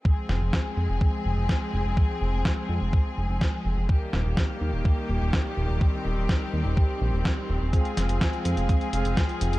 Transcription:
<<
  \new Staff \with { instrumentName = "Analog polysynth" } { \time 4/4 \key f \minor \tempo 4 = 125 r1 | r1 | r1 | r1 |
<c' f' aes' f''>2~ <c' f' aes' f''>8 <c' f' aes' f''>4. | }
  \new Staff \with { instrumentName = "String section" } { \time 4/4 \key f \minor << { <f aes aes'>1~ | <f aes aes'>1 | <ees g g'>1~ | <ees g g'>1 |
<f aes aes'>1 | } \\ { c'1~ | c'1 | bes1 | c'1~ |
c'1 | } >> }
  \new Staff \with { instrumentName = "Analog synth bass" } { \clef bass \time 4/4 \key f \minor r8 f,,16 f,,16 r8 f,16 f,,16 r8 f,,16 f,,16 r8 f,,16 f,,16 | r8 f,,16 f,,16 r8 f,16 f,,16 r8 f,,16 f,,16 r8 f,,16 f,,16 | r8 ees,,16 ees,,16 r8 ees,16 ees,,16 r8 ees,,16 ees,,16 r8 ees,,16 ees,,16 | r8 ees,,16 ees,,16 r8 ees,16 ees,,16 r8 bes,,16 ees,,16 r8 ees,,16 ees,,16 |
r8 f,,16 f,,16 r8 f,16 f,,16 r8 f,,16 f,,16 r8 f,,16 f,,16 | }
  \new DrumStaff \with { instrumentName = "Drums" } \drummode { \time 4/4 bd8 sn8 <bd sn>4 bd4 <bd sn>4 | bd4 <bd sn>4 bd4 <bd sn>4 | bd8 sn8 <bd sn>4 bd4 <bd sn>4 | bd4 <bd sn>4 bd4 <bd sn>4 |
<hh bd>16 hh16 <hh sn>16 hh16 <hh bd sn>16 hh16 hh16 hh16 <hh bd>16 hh16 hh16 hh16 <hh bd sn>16 hh16 hh16 hh16 | }
>>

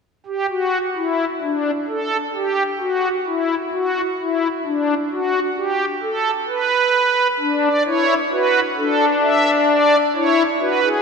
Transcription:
\new Staff \with { instrumentName = "Pipe organ" } { \time 4/4 \key d \mixolydian \tempo 4 = 65 << { r16 g'16 fis'8 e'8 d'8 a'8 g'8 fis'8 e'8 | fis'8 e'8 d'8 fis'8 g'8 a'8 b'4 | r16 d''16 cis''8 b'8 a'8 e''8 d''8 cis''8 b'8 | } \\ { r1 | r1 | d'8 e'8 fis'8 d'4. e'8 fis'16 gis'16 | } >> }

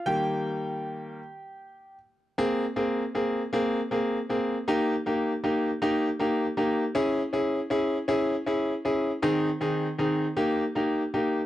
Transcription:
<<
  \new Staff \with { instrumentName = "Grand piano" } { \time 6/8 \key aes \major \tempo 4. = 52 <g' g''>2~ <g' g''>8 r8 | <bes c' aes'>8 <bes c' aes'>8 <bes c' aes'>8 <bes c' aes'>8 <bes c' aes'>8 <bes c' aes'>8 | <bes ees' g'>8 <bes ees' g'>8 <bes ees' g'>8 <bes ees' g'>8 <bes ees' g'>8 <bes ees' g'>8 | <des' fes' aes'>8 <des' fes' aes'>8 <des' fes' aes'>8 <des' fes' aes'>8 <des' fes' aes'>8 <des' fes' aes'>8 |
<ees c' ees' aes'>8 <ees c' ees' aes'>8 <ees c' ees' aes'>8 <bes ees' g'>8 <bes ees' g'>8 <bes ees' g'>8 | }
  \new Staff \with { instrumentName = "Grand piano" } { \clef bass \time 6/8 \key aes \major <ees g bes>4. r4. | r2. | r2. | r2. |
r2. | }
>>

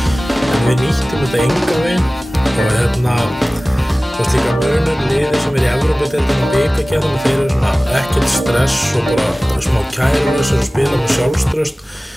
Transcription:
<<
  \new Staff \with { instrumentName = "Analog synth pad" } { \time 4/4 \key c \minor \tempo 4 = 125 << { g''1 | d''1~ | d''1~ | d''1~ |
d''1 | bes'1 | } \\ { <bes ees'>1~ | <bes ees'>1~ | <bes ees'>1~ | <bes ees'>1~ |
<bes ees'>1~ | <bes ees'>1 | } >> }
  \new Staff \with { instrumentName = "Synth stab" } { \time 4/4 \key c \minor r4 r16 <c' ees' bes' d''>8 r4 <c' ees' bes' d''>16 r4 | r4 r16 <c' ees' bes' d''>8 r2 r16 | r4 r16 <c' ees' bes' d''>8 r2 r16 | r4 r16 <c' ees' bes' d''>8 r2 r16 |
r4 r16 <c' ees' bes' d''>8 r4 <c' ees' bes' d''>16 r4 | r4 r16 <c' ees' bes' d''>8 r2 r16 | }
  \new Staff \with { instrumentName = "Overdriven electric guitar" } { \clef bass \time 4/4 \key c \minor r16 f16 f8 bes,16 r16 bes8 c16 bes16 g16 c16 c16 r16 bes8 | c16 c16 r16 c16 g4 r8 f16 c16 r8. c16 | r16 f16 f8 bes,16 r16 bes8 c16 bes16 g16 c16 c16 r16 bes8 | c16 c16 r16 c16 g4 r8 f16 c16 r8. c16 |
r16 f16 f8 bes,16 r16 bes8 c16 bes16 bes,16 g16 f16 r16 c'16 r16 | c16 c16 r16 c16 g4 r8 f16 c16 r8. c16 | }
  \new Staff \with { instrumentName = "Picked electric bass" } { \clef bass \time 4/4 \key c \minor c,16 r8 c,8 r16 c,8 r16 g,,16 r8 c,16 r16 bes,,16 r16 | c,16 r8 c,8 r16 c,8 r16 g,,8 r16 bes,,16 r16 c,16 r16 | c,16 r8 c,8 r16 c,8 r16 g,,8 r16 bes,,16 r16 c,16 r16 | c,16 r8 c,8 r16 c,8 r16 g,,8 r16 bes,,16 r16 c,16 r16 |
c,16 r8 c,8 r16 c,8 r16 g,,8 r16 bes,,16 r16 c,16 r16 | c,16 r8 c,8 r16 c,8 r16 g,,8 r16 bes,,16 r16 c,16 r16 | }
  \new DrumStaff \with { instrumentName = "Drums" } \drummode { \time 4/4 <hho bd>8 <hh sn>32 <hh sn>32 <hh sn>32 <hh sn>32 <hh sn>8 hh16 bd16 hh8 hh8 <hh sn>32 <hh sn>32 <hh sn>32 <hh sn>32 hh8 | <hh bd>8 hh16 bd16 <hh sn>8 hh16 bd16 hh8 hh8 <hh sn>8 <hh bd>16 bd16 | <hho bd>8 hh16 bd16 <hh sn>8 hh16 bd16 hh8 hh8 <hh sn>8 <hh bd>8 | <hh bd>8 hh16 bd16 <hh sn>8 hh16 bd16 hh8 hh8 <hh sn>8 <hh bd>16 bd16 |
<hho bd>8 hh16 bd16 <hh sn>8 hh16 bd16 hh8 hh8 <hh sn>16 sn16 <hh bd>8 | <hh bd>8 hh16 bd16 <hh sn>8 hh16 bd16 hh8 hh8 <hh sn>8 <hh bd>16 bd16 | }
>>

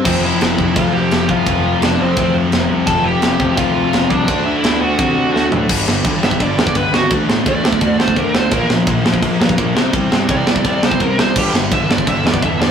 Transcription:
<<
  \new Staff \with { instrumentName = "Lead electric guitar" } { \time 4/4 \key f \lydian \tempo 4 = 170 <c' c''>8 <e' e''>4. <f' f''>8 <g' g''>4 <f' f''>8~ | <f' f''>4 <d' d''>8 <c' c''>4 r4. | <a' a''>8 <g' g''>4. <f' f''>4. <d' d''>8~ | <d' d''>8 <e' e''>4 <fis' fis''>2 r8 |
\key c \lydian r4. e''8 d''4 b'8 fis'8 | r4 d''4. c''8 bes'8 c''8 | bes'8 r2. r8 | r4 d''4. c''8 bes'8 c''8 |
g'8 r8 e''8 d''8 e''8 d''8 e''8 d''8 | }
  \new Staff \with { instrumentName = "Distorted electric guitar" } { \clef bass \time 4/4 \key f \lydian <f, c f>4 <f, c f>8 <f, c f>8 <f, c f>4 <f, c f>8 <f, c f>8 | <f, c f>4 <f, c f>8 <f, c f>8 <f, c f>4 <f, c f>8 <f, c f>8 | <f, c f>4 <f, c f>8 <f, c f>8 <f, c f>4 <f, c f>8 <f, c f>8 | <d a d'>4 <d a d'>8 <d a d'>8 <d a d'>4 <d a d'>8 <d a d'>8 |
\key c \lydian <g, d g>8 <g, d g>8 <g, d g>8 <g, d g>8 <g, d g>8 <g, d g>8 <g, d g>8 <g, d g>8 | <d a d'>8 <d a d'>8 <d a d'>8 <d a d'>8 <d a d'>8 <d a d'>8 <d a d'>8 <d a d'>8 | <bes, f bes>8 <bes, f bes>8 <bes, f bes>8 <bes, f bes>8 <bes, f bes>8 <bes, f bes>8 <bes, f bes>8 <c g c'>8 | <c g c'>8 <c g c'>8 <c g c'>8 <c g c'>8 <c g c'>8 <c g c'>8 <c g c'>8 <c g c'>8 |
<g, d g>8 <g, d g>8 <g, d g>8 <g, d g>8 <g, d g>8 <g, d g>8 <g, d g>8 <g, d g>8 | }
  \new Staff \with { instrumentName = "Overdriven electric guitar" } { \clef bass \time 4/4 \key f \lydian <f, c f>1 | <f, c f>1 | <f, c f>1 | <d a d'>1 |
\key c \lydian <g, d g>8 <g, d>8 <g, d>8 <g, d>8 <g, d>8 <g, d>8 <g, d>8 <g, d>8 | <d a d'>8 <d a>8 <d a>8 <d a>8 <d a>8 <d a>8 <d a>8 <d a>8 | <bes, f bes>8 <bes, f>8 <bes, f>8 <bes, f>8 <bes, f>8 <bes, f>8 <bes, f>8 <c g c'>8 | <c g>8 <c g>8 <c g>8 <c g>8 <c g>8 <c g>8 <c g>8 <c g>8 |
<g, d g>8 <g, d>8 <g, d>8 <g, d>8 <g, d>8 <g, d>8 <g, d>8 <g, d>8 | }
  \new Staff \with { instrumentName = "Overdriven electric guitar" } { \clef bass \time 4/4 \key f \lydian <f, c f>2.~ <f, c f>8 <f, c f>8 | <f, c f>2.~ <f, c f>8 <f, c f>8 | <f, c f>2.~ <f, c f>8 <f, c f>8 | <d a d'>2.~ <d a d'>8 <d a d'>8 |
\key c \lydian <g, d g>8 <g, d>8 <g, d>8 <g, d>8 <g, d>8 <g, d>8 <g, d>8 <g, d>8 | <d a d'>8 <d a>8 <d a>8 <d a>8 <d a>8 <d a>8 <d a>8 <d a>8 | <bes, f bes>8 <bes, f>8 <bes, f>8 <bes, f>8 <bes, f>8 <bes, f>8 <bes, f>8 <c g c'>8 | <c g>8 <c g>8 <c g>8 <c g>8 <c g>8 <c g>8 <c g>8 <c g>8 |
<g, d g>8 <g, d>8 <g, d>8 <g, d>8 <g, d>8 <g, d>8 <g, d>8 <g, d>8 | }
  \new Staff \with { instrumentName = "Picked electric bass" } { \clef bass \time 4/4 \key f \lydian f,,4 f,,8 f,,8 d,4 f,,8 c,8 | f,,4 f,,8 f,,8 d,4 f,,8 c,8 | f,,4 f,,8 f,,8 d,4 f,,8 c,8 | d,4 d,8 d,8 c4 d,8 a,8 |
\key c \lydian g,,8 g,,8 g,,8 g,,8 g,,8 e,8 cis,4 | d,8 a,8 d,8 d,8 d,8 d,8 d,8 d,8 | bes,,8 bes,,8 bes,,8 bes,,8 bes,,8 g,8 bes,,8 c,8 | c,8 g,8 c,8 c,8 c,8 c,8 c,8 c,8 |
g,,8 g,,8 g,,8 g,,8 g,,8 e,8 e,4 | }
  \new DrumStaff \with { instrumentName = "Drums" } \drummode { \time 4/4 <cymc bd>4 <cymr sn>8 bd8 <bd cymr>4 <cymr sn>8 bd8 | <bd cymr>4 <cymr sn>4 <bd cymr>4 <cymr sn>4 | <bd cymr>4 <cymr sn>8 bd8 <bd cymr>4 <cymr sn>8 bd8 | <bd cymr>4 <cymr sn>4 <bd cymr>4 sn8 tomfh8 |
<cymc bd>8 sn8 <bd cymr>8 sn16 bd16 <bd cymr>8 sn16 bd16 <bd cymr>8 sn8 | <bd cymr>8 sn8 <bd cymr>8 sn16 bd16 <bd cymr>8 sn16 bd16 <bd cymr>8 sn8 | <bd cymr>8 sn8 <bd cymr>8 sn16 bd16 <bd cymr>8 sn16 bd16 <bd cymr>8 sn8 | <bd cymr>8 sn8 <bd cymr>8 sn16 bd16 <bd cymr>8 sn16 bd16 <bd cymr>8 sn8 |
<cymc bd>8 sn8 <bd cymr>8 sn16 bd16 <bd cymr>8 sn16 bd16 <bd cymr>8 sn8 | }
>>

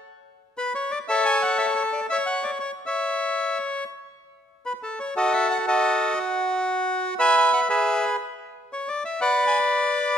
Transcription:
\new Staff \with { instrumentName = "Bandoneon" } { \time 4/4 \key a \major \tempo 4 = 118 << { r4 \tuplet 3/2 { b'8 cis''8 d''8 e''8 gis''8 fis''8 e''8 cis''8 d''8 } | \tuplet 3/2 { e''8 fis''8 d''8 } cis''8 e''4. r4 | r4 \tuplet 3/2 { b'8 a'8 cis''8 dis''8 e''8 fis''8 } dis''4 | r2 \tuplet 3/2 { gis''8 gis''8 fis''8 } e''8. r16 |
r4 \tuplet 3/2 { cis''8 d''8 e''8 } fis''8 gis''8 r4 | } \\ { r2 <a' cis''>2 | cis''4. cis''2 r8 | r2 <fis' a'>4 <fis' a'>4~ | <fis' a'>2 <b' e''>4 <gis' b'>4 |
r2 <b' d''>2 | } >> }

